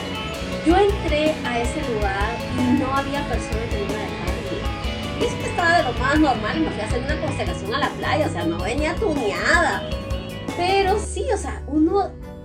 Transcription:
Already playing: F#2 B2 E3 F#3 A3 D#4 E4 B4
0.04 B3
0.13 F#3 A3 D#4 A4, ride
0.24 D#2
0.33 C#5, snare, ride
0.41 F#2
0.51 B1 F#2 F#3 A3 B3 D#4 C#5, ride
0.70 B2 F#3 A3 D#4 E4 G#4, kick, ride
0.87 B1 B2 F#3 A3 D#4 A4, kick, ride
1.08 F#2 F#3 A3 D#4 C#5, kick, ride
1.26 B2 E3 F#3 A3 B3 D#4 B4, snare, ride
1.45 F#3 A3 D#4 A4, ride
1.55 D#2
1.64 D#3 C#5, kick, ride
1.73 F#2
1.82 B1 C#3 F#3 A3 D#4 C#5, snare, ride
2.01 B2 F#3 A3 D#4 G#4, kick, ride
2.20 A1 A2 E3 A3 C#4 E4 A4, kick, crash
2.38 E2 A3 C#4 E4 C#5, ride
2.57 A2 E3 A3 C#4 E4 A4, snare, ride
2.76 A3 C#4 E4 G#4, ride
2.86 C#2
2.96 E4 C#5, snare, ride
3.05 E2
3.14 A1 E3 A3 C#4 E4 C#5, ride
3.32 A2 E3 A3 C#4 E4 G#4, kick, ride
3.37 E4
3.50 A1 A2 E3 A3 C#4 E4 A4, kick, ride
3.70 E2 A3 C#4 E4 C#5, kick, snare, ride
3.88 A2 E3 A3 C#4 E4 A4, snare, ride
4.08 A3 C#4 E4 G#4, ride
4.18 C#2
4.26 E4 C#5, kick, snare, ride
4.36 E2
4.44 A1 E3 A3 C#4 E4 C#5, ride
4.64 A2 E3 A3 C#4 E4 G#4, kick, ride
4.82 D2 D3 F#3 A3 B3 D4 F#4 B4, kick, crash
4.87 D4 E4
5.02 A1 A3 D4 F#4 D5, snare, ride
5.20 D3 F#3 G#3 A3 D4 F#4 B4, snare, ride
5.31 B3
5.40 A3 D4 F#4 A4, snare, ride
5.49 F#2
5.58 B2 D5, ride
5.69 A1
5.77 D2 C#3 A3 D4 F#4 D5, ride
5.95 D2 D3 A3 D4 F#4 A4, kick, ride
6.14 E2 E3 G#3 B3 E4 B4, kick, ride
6.33 B1 G#3 B3 E4 D#5, high tom
6.52 E3 G#3 B3 E4 B4, high tom
6.71 G#3 B3 E4 G#4
6.82 G#2
6.90 C#5, kick, mid tom
7.01 B1
7.09 E2 B2 G#3 B3 E4 C#5, kick
7.28 E3 G#3 B3 D#4 E4 G#4, floor tom
7.47 E2 G#4 C#5, kick, closed hi-hat
7.65 D#4 B4, closed hi-hat
7.76 E2
7.83 G#3 G#4, snare, closed hi-hat
7.94 D#2
8.02 D#5, closed hi-hat
8.06 D#4
8.13 E3
8.21 F#2 B4, closed hi-hat
8.40 G#2 D#5, closed hi-hat
8.59 C#2 A2 C#5, kick, closed hi-hat
8.78 B1 B2 F#3 A3 D#4 C#5, kick, closed hi-hat
8.83 F#4
8.97 D#4 B4, kick, closed hi-hat
9.08 B1
9.16 A3 G#4, snare, closed hi-hat
9.27 A1
9.35 D#4 D#5, closed hi-hat
9.45 B2
9.54 F#2 B4, kick, closed hi-hat
9.72 D#2 E4 D#5, closed hi-hat
9.86 F#4
9.91 B1 C#5, kick, closed hi-hat
9.96 D#4
10.10 A1 A2 F#4 C#5, kick, closed hi-hat
10.29 E4 B4, closed hi-hat
10.40 A1
10.48 C#4 A4, snare, closed hi-hat
10.59 F#1
10.68 E4 E5, snare, closed hi-hat
10.78 A2
10.87 E3 C#5, closed hi-hat

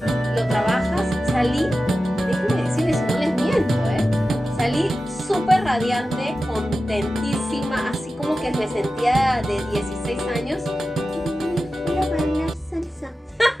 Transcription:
Already playing: A3 D4 F#4 D5
0.05 B2 D4 A4 B4 D5, pandeiro
0.23 A4 B4 D5, pandeiro
0.37 E5, muted cavaquinho stroke, pandeiro
0.48 A3 D4 F#4 A4 B4 D5, pandeiro
0.66 F#2 F#3 A3 D4 F#4, pandeiro
0.82 A4 B4 D5, pandeiro
0.95 A3 D4 F#4 A4 B4 D5, pandeiro
1.12 A4 B4 D5, pandeiro
1.26 B2 D4 A4 B4 D5, pandeiro
1.41 A3 D4 F#4 A4 B4 D5, pandeiro
1.57 C#5, muted cavaquinho stroke, pandeiro
1.70 B2 A4 B4 D5, pandeiro
1.87 F#2 F#3 A3 D4 F#4 D5, pandeiro
2.04 A4 B4 D5, pandeiro
2.17 F#3 D4 A4 B4 C#5 D5, pandeiro
2.32 A4 B4 D5, pandeiro
2.48 B2 A3 D4 F#4 A4 B4 D5, pandeiro
2.64 A4 B4 D5, pandeiro
2.77 E5, muted cavaquinho stroke, pandeiro
2.92 A3 D4 F#4 A4 B4 D5, pandeiro
3.09 F#2 F#3, pandeiro
3.24 A4 B4 D5, pandeiro
3.37 A3 D4 F#4 A4 B4 D5, pandeiro
3.51 A4 B4 D5, pandeiro
3.69 B2 D4 A4 B4 D5, pandeiro
3.84 A3 D4 F#4 A4 B4 D5, pandeiro
3.98 A2, muted cavaquinho stroke, pandeiro
4.12 A4 B4 D5, pandeiro
4.28 F#2 B2 A3 D4 F#4, pandeiro
4.44 A4 B4 D5, pandeiro
4.58 C#3 D4 A4 B4 D5, pandeiro
4.73 A4 B4 D5, pandeiro
4.90 D3 A3 B3 D4 F#4 A4 B4 F#5, pandeiro
5.06 pandeiro
5.19 D4 A4 B4 F#5, pandeiro
5.33 A3 B3 D4 F#4 A4 B4 F#5, pandeiro
5.50 A2, pandeiro
5.67 pandeiro
5.79 A3 B3 D4 F#4 A4 B4 F#5, pandeiro
5.94 A4 B4 F#5, pandeiro
6.10 D3 A3 B3 D4 F#4 A4 B4 F#5, pandeiro
6.28 pandeiro
6.41 D4 A4 B4 F#5, pandeiro
6.55 A3 B3 D4 F#4 A4 B4 F#5, pandeiro
6.72 A2, pandeiro
6.88 A4 B4 F#5, pandeiro
7.01 A3 B3 D4 F#4 A4 B4 F#5, pandeiro
7.16 A4 B4 F#5, pandeiro
7.32 A3 C4 G4 B4 C5 E5 A5, pandeiro
7.49 C4 G4 B4, pandeiro
7.62 G4 C5 E5 A5, pandeiro
7.77 C4 G4 B4 C5 E5 A5, pandeiro
7.93 E3, pandeiro
8.09 pandeiro
8.23 C4 G4 B4 C5 E5 A5, pandeiro
8.37 C5 E5 A5, pandeiro
8.53 D3 C4 D4 F#4 A4 B4 C5 F#5, pandeiro
8.70 C4 F#4 B4, pandeiro
8.83 D4 A4 C5 F#5, pandeiro
8.97 D4 A4 C5 F#5, pandeiro
9.14 A2 C4 F#4 B4, pandeiro
9.30 A4 C5 F#5, pandeiro
9.43 D4 A4 C5 F#5, pandeiro
9.58 A4 C5 F#5, pandeiro
9.74 G3 D4 F#4 G4 B4 F#5, pandeiro
9.91 pandeiro
10.04 D4 G4 B4 F#5, pandeiro
10.17 D4 F#4 G4 B4 F#5, pandeiro
10.34 D3, pandeiro
10.51 D4 F#4 B4, pandeiro
10.65 D4 G4 B4 F#5, pandeiro
10.80 G4 B4 F#5, pandeiro
10.96 G3 D4 F#4 G4 B4 F#5, pandeiro
11.12 pandeiro
11.26 D4 G4 B4 F#5, pandeiro
11.39 D4 F#4 G4 B4 F#5, pandeiro
11.56 D3, pandeiro
11.72 D4 F#4 G4 B4 F#5, pandeiro
11.87 D4 G4 B4 F#5, pandeiro
12.00 D4 G4 B4 F#5, pandeiro
12.17 E3 D4 G4 B4 E5, pandeiro
12.35 pandeiro
12.47 D4 G4 B4 E5, pandeiro

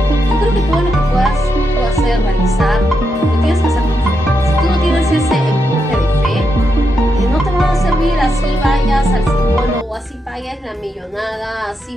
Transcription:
Already playing: G1 G2 D3 G3 A#3 G4 C5 C6
0.10 D4
0.31 A#3 A#4 A#5
0.52 G3
0.62 A#1
0.73 D3 C5 C6
0.78 G1
0.93 D1 D3 F#3 F#4 D5 F#5 D6
1.14 F#3
1.25 C5 C6
1.35 D5
1.56 D4
1.77 D5
1.98 D1 D4 A#4 A#5
2.18 A3
2.39 F#3 A4 A5
2.60 D#1 D#3 A#3 G4 A#4 D5 D6
2.81 D#2 G3
2.91 D#1 C5 C6
3.02 A#3 D#5
3.23 D#2 D#4
3.43 D#5
3.64 D#4 A#4 A#5
3.75 G1
3.85 A#3
4.01 D#2
4.06 G3 C5 C6
4.27 C2 C3 C4 D5 G5 D6
4.47 D#3
4.58 C5 C6
4.69 G3 D#5
4.90 C4
5.10 C3 D#4
5.21 C2
5.31 C3 C4 A#4 A#5
5.52 G3
5.73 D#3 A4 A5
5.93 G1 G2 D3 A#3 A#4 D5 D6
6.14 D3
6.25 A#2 C5 C6
6.35 G3 D5
6.40 G1
6.56 G1 A#3
6.77 D4
6.98 A#3 A#4 A#5
7.19 G3
7.29 A#1
7.39 D3 C5 C6
7.45 G1
7.60 D1 D3 F#3 F#4 D5 F#5 D6
7.81 F#3
7.92 C5 C6
8.02 D5
8.22 D4
8.44 D5
8.64 D1 D4 A#4 A#5
8.85 A3
9.05 F#3 A4 A5
9.27 D#1 D#3 A#3 G4 A#4 D5 D6
9.48 D#2 G3
9.58 D#1 C5 C6
9.68 A#3 D#5

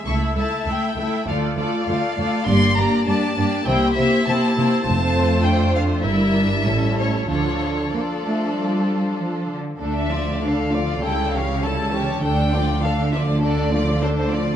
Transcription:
0.05 C#2 A3 E4 A4 E5 C#6
0.36 C#2 A3 E4 A4 E5 A5
0.66 C#2 A3 E4 A4 E5 G5
0.97 C#2 A3 E4 A4 E5
1.26 D2 A3 F4 A4 D5 F5
1.57 D2 A3 F4 A4 D5
1.87 D2 A3 F4 A4 D5 F5
2.17 D2 A3 F4 A4 D5
2.46 G1 G2 A#3 D4 G4 D5 C6
2.76 G2 A#3 D4 G4 D5 A#5
3.05 G2 A#3 D4 G4 D5 A5
3.36 G2 A#3 D4 G4 D5
3.66 C2 C3 A#3 E4 G4 C5 G5
3.94 C3 A#3 E4 E5
3.98 G4 C5
4.26 C3 A#3 E4 G4 C5 A5
4.56 C3 A#3 E4 G4 C5
4.83 F1 F2 A3 C4 A5
4.88 F4 C5
5.43 D4 G5
5.74 F5
6.04 G1 G2 G3 E4 A#4 E5
6.34 D4
6.66 A1 A2 G3 C#4 E4 A4
6.98 C#5
7.28 D2 D3 F3 D4 F4 A4 C#5
7.91 F3 A#3 D4 F4 A4 D5
8.23 A3
8.55 G3
9.18 F3
9.50 D3
9.80 D2 D3 A3 D4 A4
9.94 E5
10.11 F3 A3 F4 D5
10.42 A3 D4 A4 F5
10.72 F3 A3 F4 D5
11.03 C#2 C#3 G3 E4 A4 G5
11.32 E3 C#4 G4 C#5 F5
11.62 G3 E4 A4 A5
11.93 E3 C#4 G4 C#5
12.23 D2 D3 A3 D4 A4 G5
12.53 F3 A3 F4 D5
12.82 A3 D4 A4 F5
13.12 F3 A3 F4 D5 E5
13.42 A3 D4 A4 D5
13.72 F3 A3 F4 D5
14.01 A3 D4 A4 C5
14.17 C5
14.31 F3 A3 F4 D5

